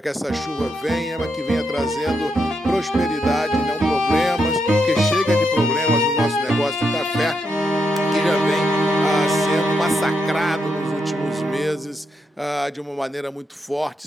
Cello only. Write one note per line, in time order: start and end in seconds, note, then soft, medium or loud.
0.30 0.38 D#2 soft
0.59 0.67 D#2 soft
0.89 0.97 D#2 soft
1.19 1.27 D#2 soft
1.49 1.57 D#2 soft
1.79 1.87 D#2 soft
2.07 2.15 D#2 medium
2.37 2.45 D#2 medium
2.66 2.74 D#2 medium
2.95 3.03 D#2 medium
3.24 3.32 D#2 medium
3.53 3.61 D#2 medium
3.81 3.89 D#2 medium
4.10 4.18 D#2 medium
4.39 4.47 D#2 medium
4.68 4.76 G#2 medium
4.97 5.05 G#2 medium
5.27 5.35 G#2 medium
5.57 5.65 A#2 medium
5.88 5.96 A#2 medium
6.18 6.26 A#2 medium
6.50 6.58 A#2 medium
6.82 6.90 A#2 medium
7.15 7.23 A#2 medium
7.48 11.49 D#3 medium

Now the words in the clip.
que essa chuva venha, mas que venha trazendo prosperidade, não problemas, porque chega de problemas no nosso negócio café que já vem ah, sendo massacrado nos últimos meses ah, de uma maneira muito forte,